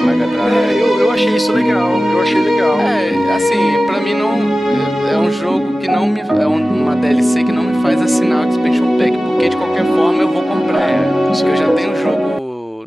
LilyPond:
<<
  \new Staff \with { instrumentName = "Violin section" } { \time 4/4 \key gis \minor \tempo 4 = 78 b'2 ais'2 | ais'4 gis'2~ gis'8 r8 | fis'1~ | fis'1 | }
  \new Staff \with { instrumentName = "Ambient pad" } { \time 4/4 \key gis \minor << { r1 | r1 | b'1 | cis''1 | } \\ { r1 | r1 | <dis' fis'>1~ | <dis' fis'>1 | } >> }
  \new Staff \with { instrumentName = "Felt piano" } { \time 4/4 \key gis \minor << { r1 | r2. r8 fis''8 | dis''2 cis''2 | b'4.~ b'16 dis''16 cis''4 b'8 dis''8 | } \\ { e,8 <gis gis'>8 <dis' gis'>8 <gis gis'>8 b,8 <gis gis'>8 <dis' gis'>8 <gis gis'>8 | fis,8 <gis gis'>8 <cis' gis'>8 <gis gis'>8 cis8 <gis gis'>8 <cis' gis'>8 <gis gis'>8 | gis,8 <fis gis'>8 <b gis'>8 <fis gis'>8 dis8 <fis gis'>8 <b gis'>8 <fis gis'>8 | fis,8 <fis cis''>8 <dis' cis''>8 <fis cis''>8 cis8 <fis cis''>8 <dis' cis''>8 <fis cis''>8 | } >> }
  \new Staff \with { instrumentName = "Viola" } { \time 4/4 \key gis \minor dis'1 | cis'2.~ cis'8. r16 | b1 | cis'1 | }
>>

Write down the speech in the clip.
Mega Drive. É, eu, eu achei isso legal. Eu achei legal. É, assim, pra mim não. é- É um jogo que não me. É um- uma DLC que não me faz assinar o Expansion Pack, porque de qualquer forma eu vou comprar. É, com Porque eu já tenho o jogo